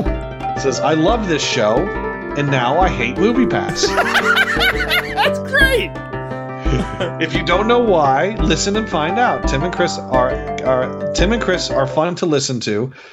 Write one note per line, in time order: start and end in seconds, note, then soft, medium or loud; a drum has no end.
0.00 0.10 G2 medium
0.00 0.10 D3 medium
0.00 0.20 E5 medium
0.05 0.55 C3 medium
0.05 0.42 E5 medium
0.05 0.31 G5 medium
0.05 djembe tone medium
0.05 djembe bass medium
0.14 0.39 F5 medium
0.22 0.46 E5 medium
0.31 1.24 G5 medium
0.40 0.72 F5 medium
0.40 0.77 G5 medium
0.40 djembe slap medium
0.49 0.66 E5 medium
0.56 1.41 C3 medium
0.56 0.91 D5 medium
0.56 djembe tone soft
0.66 0.83 E5 medium
0.74 1.04 D5 medium
0.74 1.74 F5 medium
0.74 djembe slap soft
0.83 1.87 E5 medium
0.92 1.25 D5 medium
1.00 1.17 C5 medium
1.00 1.10 F5 medium
1.07 2.88 C4 medium
1.07 1.42 A#4 medium
1.07 djembe slap soft
1.07 djembe tone medium
1.07 djembe bass medium
1.12 2.45 E5 medium
1.17 1.34 C5 medium
1.25 2.36 D5 medium
1.25 djembe slap soft
1.34 2.53 C5 medium
1.42 2.46 C3 medium
1.42 1.59 A#4 medium
1.42 djembe slap soft
1.52 1.68 A4 medium
1.60 1.92 A#4 medium
1.69 1.86 A4 medium
1.77 2.12 G4 medium
1.77 djembe slap medium
1.77 djembe tone medium
1.86 2.03 A4 medium
1.95 2.87 G3 medium
1.95 3.23 A#4 medium
1.95 djembe bass medium
2.04 3.17 A4 medium
2.13 3.51 G4 medium
2.21 2.39 F4 medium
2.29 2.47 E4 medium
2.29 djembe tone medium
2.39 2.70 F4 medium
2.48 2.87 C3 medium
2.48 2.64 E4 medium
2.56 4.24 D4 medium
2.64 4.21 E4 medium
2.73 4.25 F4 medium
2.81 3.33 G2 medium
2.81 djembe tone medium
2.81 djembe bass medium
2.99 3.93 G5 medium
2.99 djembe slap soft
3.16 3.36 E4 medium
3.16 4.09 A4 medium
3.16 djembe slap medium
3.34 4.19 G2 medium
3.34 3.89 F4 medium
3.34 djembe tone soft
3.52 4.93 G4 medium
3.69 4.54 D5 medium
3.86 4.78 G3 medium
3.86 4.23 G4 medium
3.86 djembe tone medium
4.03 5.96 A#3 medium
4.20 5.24 G2 medium
4.20 4.54 A4 medium
4.40 djembe slap soft
4.55 5.28 A#4 medium
4.55 5.66 D5 medium
4.55 djembe slap medium
4.55 djembe tone medium
4.73 5.65 D3 medium
4.73 5.77 C5 medium
4.73 djembe bass medium
5.08 6.01 G5 medium
5.08 djembe tone medium
5.25 5.65 G2 medium
5.25 5.61 D5 medium
5.61 6.12 C3 medium
5.61 7.30 E5 medium
5.61 djembe tone medium
5.61 djembe bass medium
5.78 6.97 C5 medium
5.78 djembe slap soft
5.95 7.63 D4 medium
5.95 djembe slap medium
6.13 6.99 C3 medium
6.13 djembe tone medium
6.31 6.65 C4 medium
6.49 7.34 G4 medium
6.65 8.46 C4 medium
6.65 djembe tone medium
6.65 djembe bass medium
6.83 7.58 E4 medium
7.00 8.03 C3 medium
7.18 djembe slap soft
7.35 8.76 G4 medium
7.35 djembe slap medium
7.35 djembe tone medium
7.52 8.44 G3 medium
7.52 9.03 F4 medium
7.52 djembe bass medium
7.87 9.06 C5 medium
7.87 djembe tone medium
8.04 8.44 C3 medium
8.39 8.91 G2 medium
8.39 djembe tone medium
8.39 djembe bass medium
8.57 9.50 G5 medium
8.57 djembe slap soft
8.74 9.67 A4 medium
8.74 djembe slap medium
8.92 9.77 G2 medium
8.92 djembe tone medium
9.03 9.09 A5 medium
9.09 10.51 G4 medium
9.09 9.45 G5 medium
9.27 10.13 D5 medium
9.43 10.36 G3 medium
9.43 9.61 E5 medium
9.43 djembe tone medium
9.43 djembe bass medium
9.61 10.88 A#4 medium
9.61 9.79 F5 medium
9.77 10.81 G2 medium
9.77 10.14 G5 medium
9.97 djembe slap soft
10.13 11.24 D5 medium
10.13 10.30 D5 medium
10.13 djembe slap medium
10.13 djembe tone medium
10.30 11.23 D3 medium
10.30 11.36 C5 medium
10.30 10.46 E5 medium
10.30 djembe bass medium
10.47 10.64 F5 medium
10.65 10.98 E5 medium
10.65 11.58 G5 medium
10.65 djembe tone medium
10.82 11.23 G2 medium
11.00 11.19 D5 medium
11.18 11.69 C3 medium
11.18 11.55 C5 medium
11.18 djembe slap soft
11.18 djembe tone medium
11.18 djembe bass medium
11.36 11.98 C5 medium
11.54 11.72 E5 medium
11.54 djembe slap medium
11.70 11.98 C3 medium
11.70 11.89 D5 medium
11.70 djembe tone medium
11.90 11.98 C5 medium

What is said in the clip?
It says I love this show and now I hate Movie Pass. That's great. if you don't know why, listen and find out. Tim and Chris are are Tim and Chris are fun to listen to,